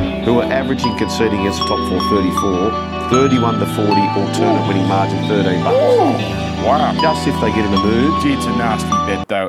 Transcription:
0.00 0.57 E3 medium
0.00 1.57 G3 medium
0.00 0.12 A3 medium
0.00 0.12 C#4 medium
0.00 0.57 E4 loud
0.00 0.57 G4 medium
0.06 3.10 E2 medium
0.06 3.11 E3 medium
0.06 3.10 G3 medium
0.06 3.10 F#4 medium
0.06 9.24 D5 medium
0.22 0.61 B3 soft
0.42 0.80 D4 soft
0.61 1.76 B3 soft
0.80 1.19 D4 soft
0.80 1.56 B5 medium
1.00 1.37 F#4 medium
1.19 1.96 D4 soft
1.38 2.52 F#4 medium
1.58 3.11 G3 medium
1.58 1.99 C#6 medium
1.77 2.15 B3 soft
1.97 2.34 D4 medium
1.97 2.38 C#6 medium
2.16 3.30 B3 soft
2.34 2.72 D4 medium
2.34 3.16 D6 medium
2.54 2.91 F#4 medium
2.73 3.50 D4 medium
2.92 3.20 F#4 medium
3.11 6.18 A2 medium
3.11 4.65 E3 medium
3.11 9.24 E3 medium
3.11 6.17 B3 medium
3.11 6.17 G4 medium
3.11 3.92 E6 medium
3.30 3.68 B3 medium
3.50 3.88 D4 soft
3.69 4.84 B3 soft
3.88 4.26 D4 soft
3.88 5.79 A5 medium
4.08 4.46 G4 medium
4.27 5.03 D4 medium
4.46 5.61 G4 medium
4.65 6.19 E3 medium
4.85 5.23 B3 soft
5.03 5.42 D4 medium
5.23 6.38 B3 soft
5.42 5.80 D4 medium
5.61 6.00 G4 medium
5.80 6.57 D4 medium
6.00 7.15 G4 medium
6.19 9.24 E2 medium
6.19 7.72 G3 medium
6.19 9.24 G3 medium
6.19 9.24 F#4 medium
6.38 6.76 B3 medium
6.58 6.96 D4 soft
6.77 7.92 B3 soft
6.96 7.33 D4 medium
6.96 7.77 B5 medium
7.15 7.52 F#4 medium
7.34 8.11 D4 soft
7.53 8.69 F#4 medium
7.73 9.24 G3 medium
7.73 8.94 C#6 medium
7.92 8.31 B3 soft
8.11 8.50 D4 medium
8.31 9.24 B3 medium
8.51 8.90 D4 medium
8.70 9.08 F#4 medium
8.90 9.24 D4 medium
8.90 9.24 D6 medium
9.09 9.24 F#4 medium

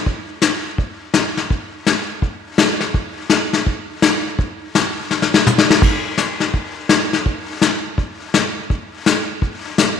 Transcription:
0.06 brush sweep soft
0.06 kick soft
0.42 snare medium
0.42 hi-hat pedal medium
0.78 brush sweep soft
0.78 kick soft
1.14 snare medium
1.14 hi-hat pedal medium
1.37 snare soft
1.50 brush sweep soft
1.50 kick soft
1.87 snare medium
1.87 hi-hat pedal medium
2.22 brush sweep soft
2.22 kick soft
2.58 snare medium
2.58 hi-hat pedal medium
2.81 snare soft
2.94 brush sweep soft
2.94 kick soft
3.30 snare medium
3.30 hi-hat pedal medium
3.53 snare soft
3.66 brush sweep soft
3.66 kick soft
4.02 snare medium
4.02 hi-hat pedal medium
4.39 brush sweep soft
4.39 kick soft
4.75 snare medium
4.75 hi-hat pedal soft
5.11 snare soft
5.22 snare soft
5.34 snare medium
5.47 hi-hat pedal medium
5.47 mid tom medium
5.58 snare medium
5.70 snare medium
5.82 brush sweep soft
5.82 kick medium
5.82 crash medium
6.18 snare medium
6.18 hi-hat pedal medium
6.40 snare soft
6.54 brush sweep soft
6.54 kick soft
6.89 snare medium
6.89 hi-hat pedal medium
7.13 snare soft
7.26 brush sweep soft
7.26 kick soft
7.62 snare medium
7.62 hi-hat pedal medium
7.98 brush sweep soft
7.98 kick soft
8.34 snare medium
8.34 hi-hat pedal medium
8.70 brush sweep soft
8.70 kick soft
9.06 snare medium
9.06 hi-hat pedal medium
9.42 brush sweep soft
9.42 kick soft
9.78 snare medium
9.78 hi-hat pedal medium

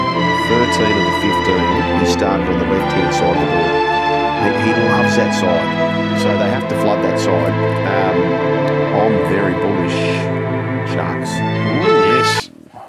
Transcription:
0.00 0.13 E1 medium
0.00 0.13 E2 medium
0.00 0.17 G3 soft
0.00 0.17 C4 medium
0.00 1.19 E4 medium
0.00 0.14 C5 soft
0.00 0.17 C6 medium
0.16 1.23 F1 medium
0.16 1.22 F2 medium
0.16 2.23 F3 medium
0.16 1.22 D4 medium
0.16 1.20 A4 medium
0.16 1.72 B5 medium
1.21 2.28 E1 medium
1.21 2.27 E2 medium
1.21 2.27 C4 medium
1.21 1.75 D4 medium
1.21 2.26 A4 medium
1.74 2.28 C4 medium
1.74 2.27 A5 medium
2.26 4.36 D2 medium
2.26 4.37 D2 medium
2.26 3.32 F3 medium
2.26 2.80 B3 medium
2.26 3.33 D4 medium
2.26 3.35 B4 medium
2.79 3.32 D4 medium
2.79 3.31 G5 medium
3.33 5.49 D3 medium
3.33 4.38 D4 medium
3.33 3.88 F4 medium
3.33 4.41 A4 medium
3.33 4.41 A5 medium
3.89 4.41 F4 medium
4.39 6.65 G#1 medium
4.39 6.65 G#2 medium
4.39 4.92 B3 medium
4.39 6.64 E4 medium
4.39 5.48 B4 medium
4.39 5.49 G#5 medium
4.93 6.61 B3 medium
5.49 6.06 E3 medium
5.49 6.63 B4 medium
5.49 6.63 E5 medium
6.06 6.64 F3 soft
6.64 11.04 A1 medium
6.64 7.69 A2 medium
6.64 11.04 E3 soft
6.64 11.04 C4 soft
6.64 11.03 E4 medium
6.64 11.07 A4 medium
6.64 10.09 C5 medium
7.82 8.37 C3 medium
8.40 9.56 D3 medium
9.56 11.24 C3 medium
11.27 12.20 A1 medium
11.27 12.19 A2 medium
11.27 11.53 A5 medium
11.55 11.83 C6 medium
11.83 12.34 A4 loud
11.83 12.34 A5 medium
11.83 12.10 E6 medium
12.10 12.37 A6 medium
12.36 12.40 B5 loud

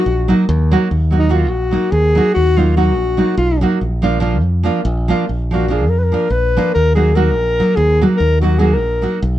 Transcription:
0.00 0.49 F#4 loud
0.06 0.32 A#1 medium
0.28 0.44 F#3 medium
0.28 0.44 A#3 medium
0.28 0.44 D#4 medium
0.28 0.45 F#4 medium
0.49 0.75 D#2 loud
0.71 0.87 F#3 medium
0.71 0.87 A#3 medium
0.71 0.87 D#4 medium
0.71 0.88 F#4 medium
0.91 1.49 D#2 medium
1.11 1.26 F#3 medium
1.11 1.27 A#3 soft
1.11 1.27 D#4 medium
1.11 1.27 F#4 medium
1.18 1.34 D#4 medium
1.29 1.45 F#3 medium
1.29 1.45 A#3 medium
1.29 1.45 D#4 medium
1.29 1.51 F4 medium
1.29 1.45 F#4 medium
1.49 1.75 A#1 medium
1.49 1.93 F#4 medium
1.71 1.88 F#3 medium
1.71 1.88 A#3 medium
1.71 1.88 D#4 medium
1.71 1.89 F#4 medium
1.92 2.19 D#2 medium
1.92 2.33 G#4 medium
2.15 2.31 F#3 medium
2.15 2.32 A#3 soft
2.15 2.32 D#4 medium
2.15 2.33 F#4 medium
2.34 2.95 D#2 medium
2.34 2.59 F#4 loud
2.56 2.72 F#3 medium
2.56 2.72 A#3 medium
2.56 2.73 D#4 medium
2.56 2.76 F4 medium
2.56 2.73 F#4 medium
2.76 2.91 F#3 medium
2.76 2.92 A#3 soft
2.76 2.91 D#4 medium
2.76 3.35 F#4 medium
2.76 2.92 F#4 medium
2.95 3.21 A#1 medium
3.17 3.33 F#3 medium
3.17 3.34 A#3 medium
3.17 3.34 D#4 medium
3.17 3.34 F#4 medium
3.37 3.64 B1 loud
3.37 3.61 F4 medium
3.61 3.77 F#3 medium
3.61 3.78 A#3 medium
3.61 3.78 D#4 medium
3.61 3.78 F#4 medium
3.81 4.40 A#1 medium
4.02 4.17 F3 medium
4.02 4.18 A#3 medium
4.02 4.18 D4 medium
4.02 4.18 F4 medium
4.20 4.36 F3 medium
4.20 4.36 A#3 medium
4.20 4.36 D4 medium
4.20 4.37 F4 medium
4.40 4.67 F2 medium
4.63 4.79 F3 medium
4.63 4.80 A#3 medium
4.63 4.80 D4 medium
4.63 4.80 F4 medium
4.85 5.11 A#1 loud
5.08 5.24 F3 medium
5.08 5.24 A#3 medium
5.08 5.24 D4 medium
5.08 5.25 F4 medium
5.29 5.87 A#1 medium
5.51 5.65 F3 medium
5.51 5.66 A#3 medium
5.51 5.66 D4 medium
5.51 5.66 F4 medium
5.51 5.74 F#4 medium
5.68 5.83 F3 medium
5.68 5.84 A#3 medium
5.68 5.84 D4 medium
5.68 5.84 F4 medium
5.73 5.91 G#4 medium
5.87 6.13 F2 medium
5.87 6.00 A#4 medium
5.99 6.05 B4 medium
6.04 6.33 A#4 medium
6.12 6.27 F3 medium
6.12 6.27 A#3 soft
6.12 6.28 D4 medium
6.12 6.28 F4 medium
6.30 6.57 A#1 medium
6.30 6.73 B4 medium
6.57 6.71 F3 medium
6.57 6.71 A#3 medium
6.57 6.71 D4 medium
6.57 6.72 F4 medium
6.74 7.34 D#2 medium
6.74 6.94 A#4 medium
6.95 7.10 F#3 soft
6.95 7.11 A#3 medium
6.95 7.11 D#4 medium
6.95 7.11 F#4 medium
6.95 7.16 G#4 medium
7.15 7.29 F#3 medium
7.15 7.30 A#3 medium
7.15 7.30 D#4 medium
7.15 7.30 F#4 medium
7.15 7.77 A#4 medium
7.34 7.60 A#1 medium
7.60 7.74 F#3 medium
7.60 7.74 A#3 medium
7.60 7.74 D#4 soft
7.60 7.75 F#4 medium
7.75 8.03 D#2 medium
7.75 8.01 G#4 medium
8.01 8.17 F#3 medium
8.01 8.16 A#3 medium
8.01 8.17 D#4 soft
8.01 8.17 F#4 medium
8.16 8.78 D#2 medium
8.16 8.39 A#4 medium
8.41 8.57 F#3 medium
8.41 8.57 A#3 medium
8.41 8.57 D#4 medium
8.41 8.61 F#4 medium
8.41 8.58 F#4 medium
8.59 8.75 F#3 medium
8.59 8.75 A#3 medium
8.59 8.75 D#4 medium
8.59 8.75 F#4 medium
8.59 8.75 G#4 medium
8.74 9.21 A#4 medium
8.78 9.05 A#1 medium
9.02 9.18 F#3 medium
9.02 9.18 A#3 medium
9.02 9.19 D#4 medium
9.02 9.19 F#4 medium
9.22 9.39 B1 medium

